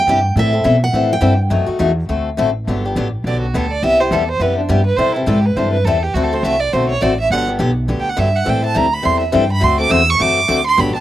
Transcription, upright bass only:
0, 0, Header, 1, 3, 480
1, 0, Start_track
1, 0, Key_signature, 1, "major"
1, 0, Tempo, 289296
1, 601, Time_signature, 4, 2, 24, 8
1, 18253, End_track
2, 0, Start_track
2, 0, Title_t, "Upright bass"
2, 0, Program_c, 0, 32
2, 117, Note_on_c, 0, 43, 94
2, 580, Note_off_c, 0, 43, 0
2, 590, Note_on_c, 0, 45, 92
2, 1061, Note_off_c, 0, 45, 0
2, 1079, Note_on_c, 0, 47, 104
2, 1536, Note_off_c, 0, 47, 0
2, 1546, Note_on_c, 0, 45, 82
2, 2005, Note_off_c, 0, 45, 0
2, 2015, Note_on_c, 0, 43, 85
2, 2483, Note_off_c, 0, 43, 0
2, 2493, Note_on_c, 0, 42, 96
2, 2767, Note_off_c, 0, 42, 0
2, 2979, Note_on_c, 0, 40, 101
2, 3454, Note_off_c, 0, 40, 0
2, 3468, Note_on_c, 0, 38, 79
2, 3939, Note_off_c, 0, 38, 0
2, 3958, Note_on_c, 0, 33, 86
2, 4424, Note_off_c, 0, 33, 0
2, 4437, Note_on_c, 0, 31, 88
2, 4894, Note_off_c, 0, 31, 0
2, 4904, Note_on_c, 0, 33, 87
2, 5366, Note_off_c, 0, 33, 0
2, 5376, Note_on_c, 0, 35, 85
2, 5852, Note_off_c, 0, 35, 0
2, 5871, Note_on_c, 0, 38, 86
2, 6336, Note_off_c, 0, 38, 0
2, 6346, Note_on_c, 0, 36, 79
2, 6806, Note_off_c, 0, 36, 0
2, 6816, Note_on_c, 0, 40, 93
2, 7282, Note_off_c, 0, 40, 0
2, 7292, Note_on_c, 0, 42, 78
2, 7771, Note_off_c, 0, 42, 0
2, 7785, Note_on_c, 0, 43, 94
2, 8247, Note_off_c, 0, 43, 0
2, 8257, Note_on_c, 0, 48, 80
2, 8734, Note_off_c, 0, 48, 0
2, 8746, Note_on_c, 0, 44, 100
2, 9218, Note_off_c, 0, 44, 0
2, 9227, Note_on_c, 0, 43, 86
2, 9688, Note_off_c, 0, 43, 0
2, 9698, Note_on_c, 0, 40, 89
2, 10174, Note_off_c, 0, 40, 0
2, 10190, Note_on_c, 0, 38, 90
2, 10655, Note_off_c, 0, 38, 0
2, 10665, Note_on_c, 0, 36, 90
2, 11138, Note_off_c, 0, 36, 0
2, 11170, Note_on_c, 0, 35, 84
2, 11631, Note_off_c, 0, 35, 0
2, 11648, Note_on_c, 0, 33, 82
2, 12110, Note_off_c, 0, 33, 0
2, 12118, Note_on_c, 0, 31, 89
2, 12585, Note_off_c, 0, 31, 0
2, 12599, Note_on_c, 0, 35, 94
2, 13066, Note_off_c, 0, 35, 0
2, 13084, Note_on_c, 0, 38, 86
2, 13549, Note_off_c, 0, 38, 0
2, 13569, Note_on_c, 0, 43, 82
2, 14032, Note_off_c, 0, 43, 0
2, 14058, Note_on_c, 0, 45, 82
2, 14516, Note_off_c, 0, 45, 0
2, 14532, Note_on_c, 0, 38, 95
2, 14993, Note_off_c, 0, 38, 0
2, 15022, Note_on_c, 0, 40, 84
2, 15479, Note_off_c, 0, 40, 0
2, 15505, Note_on_c, 0, 43, 98
2, 15955, Note_off_c, 0, 43, 0
2, 15965, Note_on_c, 0, 38, 95
2, 16430, Note_off_c, 0, 38, 0
2, 16447, Note_on_c, 0, 40, 107
2, 16912, Note_off_c, 0, 40, 0
2, 16928, Note_on_c, 0, 42, 80
2, 17387, Note_off_c, 0, 42, 0
2, 17397, Note_on_c, 0, 38, 87
2, 17867, Note_off_c, 0, 38, 0
2, 17886, Note_on_c, 0, 31, 89
2, 18147, Note_off_c, 0, 31, 0
2, 18253, End_track
3, 0, Start_track
3, 0, Title_t, "Muted upright bass strokes"
3, 2784, Note_on_c, 9, 29, 40
3, 2950, Note_off_c, 9, 29, 0
3, 18167, Note_on_c, 9, 29, 44
3, 18253, Note_off_c, 9, 29, 0
3, 18253, End_track
0, 0, End_of_file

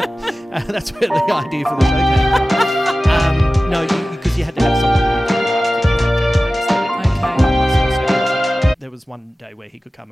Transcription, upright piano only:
0, 0, Header, 1, 2, 480
1, 0, Start_track
1, 0, Key_signature, -3, "minor"
1, 0, Tempo, 697674
1, 1245, Time_signature, 4, 2, 24, 8
1, 6019, End_track
2, 0, Start_track
2, 0, Title_t, "Upright piano"
2, 0, Program_c, 0, 0
2, 0, Control_c, 0, 64, 127
2, 0, Note_on_c, 0, 46, 78
2, 0, Note_on_c, 0, 58, 68
2, 0, Note_on_c, 0, 62, 73
2, 0, Note_on_c, 0, 65, 68
2, 0, Note_on_c, 0, 77, 80
2, 520, Note_off_c, 0, 77, 0
2, 755, Note_on_c, 0, 82, 69
2, 760, Note_on_c, 0, 74, 63
2, 885, Note_off_c, 0, 82, 0
2, 888, Note_off_c, 0, 74, 0
2, 900, Note_on_c, 0, 84, 76
2, 968, Note_off_c, 0, 46, 0
2, 975, Note_off_c, 0, 58, 0
2, 982, Note_off_c, 0, 62, 0
2, 989, Note_off_c, 0, 65, 0
2, 1127, Note_off_c, 0, 84, 0
2, 1136, Note_on_c, 0, 86, 65
2, 1140, Note_on_c, 0, 77, 59
2, 1221, Note_on_c, 0, 48, 73
2, 1234, Note_on_c, 0, 60, 72
2, 1249, Note_on_c, 0, 63, 72
2, 1253, Control_c, 0, 64, 0
2, 1263, Note_on_c, 0, 67, 69
2, 1276, Note_on_c, 0, 79, 84
2, 1364, Control_c, 0, 64, 127
2, 1365, Note_off_c, 0, 86, 0
2, 1367, Note_off_c, 0, 77, 0
2, 3126, Note_off_c, 0, 48, 0
2, 3132, Note_off_c, 0, 60, 0
2, 3139, Note_off_c, 0, 63, 0
2, 3147, Note_off_c, 0, 67, 0
2, 3147, Note_on_c, 0, 46, 78
2, 3153, Note_off_c, 0, 79, 0
2, 3161, Note_on_c, 0, 58, 73
2, 3173, Control_c, 0, 64, 0
2, 3175, Note_on_c, 0, 62, 73
2, 3189, Note_on_c, 0, 65, 70
2, 3202, Note_on_c, 0, 77, 83
2, 3274, Control_c, 0, 64, 127
2, 4360, Note_off_c, 0, 77, 0
2, 4595, Note_on_c, 0, 82, 70
2, 4600, Note_on_c, 0, 74, 64
2, 4726, Note_off_c, 0, 82, 0
2, 4728, Note_off_c, 0, 74, 0
2, 4739, Note_on_c, 0, 84, 79
2, 4809, Note_off_c, 0, 46, 0
2, 4816, Note_off_c, 0, 58, 0
2, 4822, Note_off_c, 0, 62, 0
2, 4830, Note_off_c, 0, 65, 0
2, 4966, Note_off_c, 0, 84, 0
2, 4974, Note_on_c, 0, 86, 69
2, 4978, Note_on_c, 0, 77, 59
2, 5058, Note_on_c, 0, 48, 76
2, 5072, Note_on_c, 0, 60, 72
2, 5086, Note_on_c, 0, 63, 70
2, 5095, Control_c, 0, 64, 0
2, 5100, Note_on_c, 0, 67, 72
2, 5113, Note_on_c, 0, 79, 89
2, 5204, Note_off_c, 0, 86, 0
2, 5206, Note_off_c, 0, 77, 0
2, 5207, Control_c, 0, 64, 127
2, 6019, Note_off_c, 0, 48, 0
2, 6019, Note_off_c, 0, 60, 0
2, 6019, Note_off_c, 0, 63, 0
2, 6019, Note_off_c, 0, 67, 0
2, 6019, Note_off_c, 0, 79, 0
2, 6019, End_track
0, 0, End_of_file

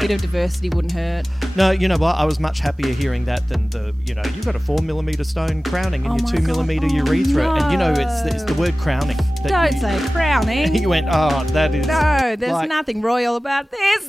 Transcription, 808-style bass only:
0, 0, Header, 1, 2, 480
1, 0, Start_track
1, 0, Tempo, 352941
1, 976, Time_signature, 4, 2, 24, 8
1, 16615, End_track
2, 0, Start_track
2, 0, Title_t, "808-style bass"
2, 0, Program_c, 0, 38
2, 0, Note_on_c, 0, 36, 94
2, 242, Note_off_c, 0, 36, 0
2, 257, Note_on_c, 0, 36, 93
2, 736, Note_on_c, 0, 37, 85
2, 757, Note_off_c, 0, 36, 0
2, 958, Note_off_c, 0, 37, 0
2, 977, Note_on_c, 0, 36, 89
2, 2046, Note_off_c, 0, 36, 0
2, 2177, Note_on_c, 0, 36, 93
2, 4082, Note_off_c, 0, 36, 0
2, 4095, Note_on_c, 0, 36, 96
2, 4561, Note_off_c, 0, 36, 0
2, 4578, Note_on_c, 0, 34, 81
2, 4799, Note_off_c, 0, 34, 0
2, 4817, Note_on_c, 0, 36, 90
2, 5886, Note_off_c, 0, 36, 0
2, 6020, Note_on_c, 0, 36, 95
2, 7924, Note_off_c, 0, 36, 0
2, 7940, Note_on_c, 0, 36, 95
2, 8180, Note_on_c, 0, 34, 80
2, 8200, Note_off_c, 0, 36, 0
2, 8644, Note_off_c, 0, 34, 0
2, 8658, Note_on_c, 0, 36, 93
2, 9726, Note_off_c, 0, 36, 0
2, 9856, Note_on_c, 0, 36, 95
2, 11762, Note_off_c, 0, 36, 0
2, 11777, Note_on_c, 0, 36, 96
2, 12242, Note_off_c, 0, 36, 0
2, 12253, Note_on_c, 0, 34, 83
2, 12477, Note_off_c, 0, 34, 0
2, 12497, Note_on_c, 0, 36, 93
2, 13566, Note_off_c, 0, 36, 0
2, 13698, Note_on_c, 0, 36, 97
2, 15603, Note_off_c, 0, 36, 0
2, 15616, Note_on_c, 0, 36, 100
2, 16097, Note_on_c, 0, 37, 83
2, 16117, Note_off_c, 0, 36, 0
2, 16319, Note_off_c, 0, 37, 0
2, 16335, Note_on_c, 0, 36, 94
2, 16615, Note_off_c, 0, 36, 0
2, 16615, End_track
0, 0, End_of_file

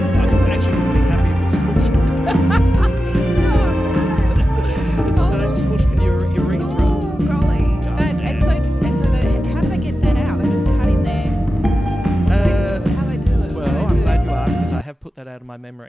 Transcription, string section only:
0, 0, Header, 1, 2, 480
1, 0, Start_track
1, 0, Key_signature, -2, "major"
1, 0, Tempo, 404313
1, 391, Time_signature, 4, 2, 24, 8
1, 17584, End_track
2, 0, Start_track
2, 0, Title_t, "String section"
2, 0, Program_c, 0, 48
2, 0, Note_on_c, 0, 67, 74
2, 0, Note_on_c, 0, 73, 103
2, 166, Note_on_c, 0, 72, 110
2, 177, Note_off_c, 0, 73, 0
2, 185, Note_on_c, 0, 69, 79
2, 350, Note_off_c, 0, 67, 0
2, 857, Note_off_c, 0, 69, 0
2, 865, Note_off_c, 0, 72, 0
2, 871, Note_on_c, 0, 69, 109
2, 887, Note_on_c, 0, 62, 80
2, 891, Note_on_c, 0, 60, 80
2, 1350, Note_off_c, 0, 69, 0
2, 1359, Note_on_c, 0, 67, 80
2, 1361, Note_off_c, 0, 62, 0
2, 1373, Note_on_c, 0, 58, 61
2, 1375, Note_on_c, 0, 62, 64
2, 1793, Note_off_c, 0, 60, 0
2, 2052, Note_off_c, 0, 67, 0
2, 2274, Note_off_c, 0, 58, 0
2, 2275, Note_off_c, 0, 62, 0
2, 2314, Note_on_c, 0, 67, 92
2, 2328, Note_on_c, 0, 58, 68
2, 2332, Note_on_c, 0, 60, 68
2, 2559, Note_off_c, 0, 67, 0
2, 2581, Note_on_c, 0, 69, 94
2, 2777, Note_off_c, 0, 69, 0
2, 2779, Note_on_c, 0, 70, 98
2, 3029, Note_off_c, 0, 70, 0
2, 3044, Note_on_c, 0, 70, 86
2, 3230, Note_off_c, 0, 58, 0
2, 3233, Note_off_c, 0, 60, 0
2, 3248, Note_off_c, 0, 70, 0
2, 3271, Note_on_c, 0, 72, 100
2, 3281, Note_on_c, 0, 67, 71
2, 3287, Note_on_c, 0, 65, 60
2, 3511, Note_off_c, 0, 72, 0
2, 3525, Note_on_c, 0, 72, 100
2, 3728, Note_off_c, 0, 72, 0
2, 3740, Note_on_c, 0, 74, 104
2, 3741, Note_off_c, 0, 67, 0
2, 3742, Note_off_c, 0, 65, 0
2, 3756, Note_on_c, 0, 65, 78
2, 3756, Note_on_c, 0, 67, 69
2, 4198, Note_off_c, 0, 67, 0
2, 4199, Note_off_c, 0, 65, 0
2, 4210, Note_on_c, 0, 72, 102
2, 4222, Note_on_c, 0, 69, 82
2, 4224, Note_off_c, 0, 74, 0
2, 4224, Note_on_c, 0, 63, 65
2, 4965, Note_off_c, 0, 72, 0
2, 5137, Note_off_c, 0, 69, 0
2, 5138, Note_off_c, 0, 63, 0
2, 5187, Note_on_c, 0, 69, 77
2, 5193, Note_on_c, 0, 60, 51
2, 5193, Note_on_c, 0, 63, 54
2, 5886, Note_off_c, 0, 69, 0
2, 6103, Note_off_c, 0, 60, 0
2, 6103, Note_off_c, 0, 63, 0
2, 17584, End_track
0, 0, End_of_file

